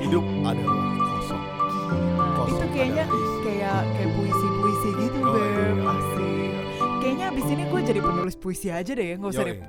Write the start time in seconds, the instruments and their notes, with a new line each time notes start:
0.05 felt piano G2, string section G3 D4 B4, music box B5
0.37 felt piano D3
0.67 felt piano B3, music box D6
1.00 music box D6
1.30 felt piano D4, music box E6
1.59 music box D6
1.89 felt piano F2, string section F3 A4, music box F6
2.19 felt piano D3, music box D6
2.51 felt piano F3, music box C6
3.10 felt piano A3, music box D6
3.71 felt piano A2, string section G3 C4, music box C6
4.04 felt piano E3
4.32 felt piano G3, music box D6
4.63 music box D6
4.94 felt piano C4, music box E6
5.23 music box D6
5.56 felt piano G2, string section D4 B4, music box E6
5.86 felt piano D3, music box D6
6.17 felt piano G3, music box E6
6.80 felt piano B3, music box D6
7.42 felt piano D3, music box C6
7.46 string section F3 A4
7.75 felt piano A3
7.98 music box F6
8.04 felt piano F4, music box D6